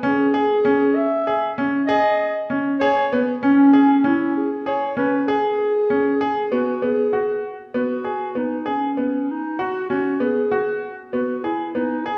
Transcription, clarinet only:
0.05 G#4
0.96 E5
1.87 D#5
2.80 C#5
3.43 C#4
4.06 E4
4.37 G#4
4.67 C#5
4.98 B4
5.27 G#4
6.52 F#4
6.83 G#4
7.76 F#4
8.38 D#4
8.68 C#4
9.31 D#4
9.60 F#4
9.90 F#4
10.21 G#4
11.12 F#4
11.44 E4
11.75 D#4
12.05 G#4

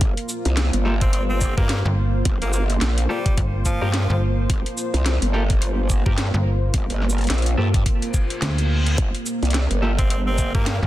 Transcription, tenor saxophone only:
1.01 C4
1.13 C4
1.29 C4
1.57 A#3
2.42 A#3
2.54 A#3
3.09 G3
3.65 F3
9.98 C4
10.10 C4
10.27 C4
10.54 A#3

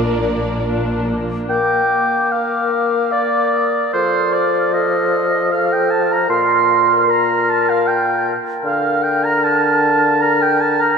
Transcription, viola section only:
Already playing: D4 F4
0.19 A#3 D4
0.63 D4 F4
1.06 A#3 D4

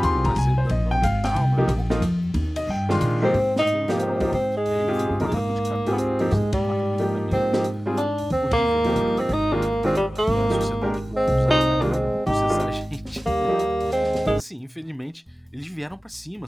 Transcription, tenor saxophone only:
3.24 C4
3.59 D#4
3.91 A#3
4.03 C4
4.34 C4
4.57 G#3
5.27 G#3
5.33 A#3
5.92 B3
5.99 C4
6.33 G#3
6.53 G3
7.32 C4
7.97 D4
8.32 C4
8.53 A#3
9.19 C4
9.33 D#4
9.52 A#3
9.85 C4
9.97 G3
10.18 A#3
11.16 C4
11.50 D#4
11.82 A#3
11.93 C4
12.26 G4
13.26 A#3
13.92 C4
14.27 G#3

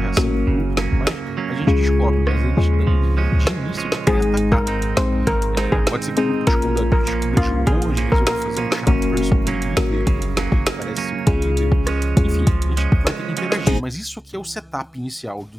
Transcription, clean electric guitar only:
Already playing: F#2 F#3 A#3 C#4
0.47 C#3
0.77 F#3 A#3 C#4
1.07 A#3
1.37 F#3 A#3 C#4
1.67 C#3 C#4
2.27 F3 G#3 C#4
2.87 F3
3.17 F3 G#3 C#4
3.47 G#3
3.77 F3 G#3 C#4
4.07 G#2 D#4
4.67 G#3 C4 D#4
5.27 D#3
5.57 G#3 C4 D#4
5.87 C4
6.17 G#3 C4 D#4
6.47 A#2 C#4
7.07 F3 A#3 C#4
7.67 F3
7.97 F3 A#3 C#4
8.27 A#3
8.57 F3 A#3 C#4
8.87 F#2 C#4
9.47 F#3 A#3 C#4
10.07 C#3
10.37 F#3 A#3 C#4
10.67 A#3
10.97 F#3 A#3 C#4
11.27 C#3 C#4
11.87 F3 G#3 C#4
12.47 F3
12.77 F3 G#3 C#4
13.07 G#3
13.37 F3 G#3 C#4
13.67 G#2 D#4

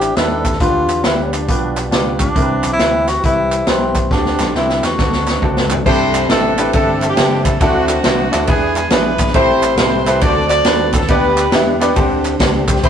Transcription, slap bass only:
Already playing: A1
0.17 D#2
0.60 D2
0.88 E2
1.04 D2
1.49 B1
1.92 C#2
2.36 C2
2.64 B1
2.79 D2
3.24 C2
3.68 B1
4.11 D2
4.40 B1
4.55 C2
4.84 E2
4.99 D2
5.42 C#2
5.86 C2
6.30 A1
6.74 G1
7.18 F#1
7.61 D2
8.05 C2
8.33 D2
8.48 E2
8.91 A#1
9.35 A1
9.78 C2
10.22 D2
10.66 D#2
11.09 D2
11.53 E2
11.97 D2
12.40 C#2
12.84 C2

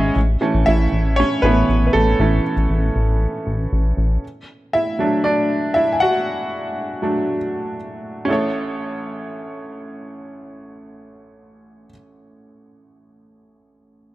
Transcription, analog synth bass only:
Already playing: G#1
0.16 A1
0.54 A1
0.67 A1
0.92 A1
1.43 A1
1.69 A1
1.94 A1
2.19 A1
2.57 A1
2.70 A1
2.96 A1
3.47 A1
3.73 A1
3.97 A1

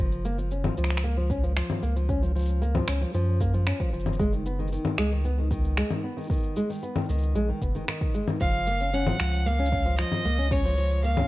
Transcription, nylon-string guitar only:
0.00 F3
0.25 A#3
0.38 F3
0.51 C#4
0.65 F3
0.78 F3
1.04 A#3
1.17 F3
1.30 C#4
1.43 F3
1.56 F3
1.83 A#3
1.96 F3
2.09 C#4
2.22 F3
2.35 F3
2.62 A#3
2.75 F3
2.88 C#4
3.01 F3
3.14 F3
3.41 A#3
3.54 F3
3.67 C#4
3.80 F3
3.93 F3
4.19 G#3
4.33 D#3
4.46 B3
4.59 D#3
4.72 D#3
4.98 G#3
5.12 D#3
5.25 B3
5.38 D#3
5.51 D#3
5.77 G#3
5.90 D#3
6.04 B3
6.17 D#3
6.30 D#3
6.56 G#3
6.70 D#3
6.83 B3
6.96 D#3
7.09 D#3
7.35 G#3
7.48 D#3
7.62 B3
7.75 D#3
7.88 D#3
8.14 G#3
8.28 D#3
8.41 F3
8.67 A#3
8.80 C#4
8.94 C#4
9.07 F3
9.20 F3
9.46 A#3
9.59 C#4
9.72 C#4
9.86 F3
9.99 F3
10.25 A#3
10.38 C#4
10.51 C#4
10.65 F3
10.78 F3
11.04 A#3
11.17 C#4

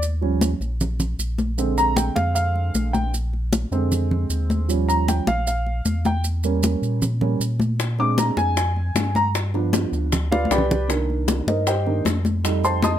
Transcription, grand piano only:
0.21 F3 G3 C#4
1.58 D3 G#3 C4
1.78 A#5
1.97 G5
2.16 F5
2.35 F5
2.93 G5
3.71 D3 G#3 C4
4.68 F3 G3 C#4
4.89 A#5
5.09 G5
5.28 F5
5.47 F5
6.06 G5
6.44 G3 A#3 C#4
7.21 G3 A#3 C#4
7.99 G#3 C4 D4 D6
8.19 A#5
8.38 G#5
8.58 G#5
9.16 A#5
9.54 F3 B3 D4
10.32 F4 B4 D5 F5
10.51 G4 B4 D5 G5
10.88 D#3 A#3 D4
11.48 D#4 A#4 C5 D#5
11.68 G4 C5 D#5 G5
11.86 D#3 A#3 D4
12.44 G3 A3 D#4
12.65 C5 G5 A5 C6
12.84 D#5 A5 C6 D#6

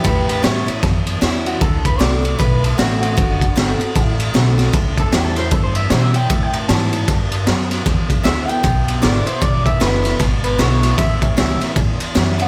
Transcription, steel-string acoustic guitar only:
0.04 A2
0.43 E3 G3 C#4 E4
0.66 C#4 E4
0.83 E2
1.21 E3 G3 C#4 E4
1.61 D3
1.99 D3 A3 C4 F#4
2.23 C4 F#4
2.39 A2
2.78 D3 A3 C4 F#4
3.17 D3
3.56 D3 A3 C4 F#4
3.80 C4 F#4
3.95 A2
4.34 D3 A3 C4 F#4
4.58 C4 F#4
4.73 A2
5.12 E3 G3 C#4 E4
5.37 C#4 E4
5.52 E2
5.91 E3 G3 C#4 E4
6.14 C#4 E4
6.30 A2
6.69 E3 G3 C#4 E4
6.93 C#4 E4
7.08 G2
7.47 F#2
7.86 E2
8.23 D3 G#3 B3 E4
8.48 B3 E4
8.63 B2
9.02 D3 G#3 B3 E4
9.26 B3 E4
9.41 E2
9.80 D3 G#3 B3 E4
10.04 B3 E4
10.19 B2
10.58 D3 G#3 B3 E4
10.83 B3 E4
10.98 A2
11.37 E3 G3 C#4 E4
11.61 C#4 E4
11.76 E2
12.15 E3 G3 C#4 E4
12.39 C#4 E4

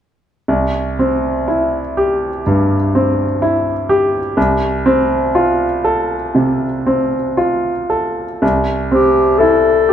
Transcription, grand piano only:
0.48 C2
0.99 C4
1.48 E4
1.97 G4
2.46 G2
2.95 C4
3.42 E4
3.89 G4
4.37 C2
4.86 C4
5.35 F4
5.84 A4
6.35 C3
6.87 C4
7.37 F4
7.90 A4
8.42 C2
8.92 C4
9.40 E4
9.89 G4

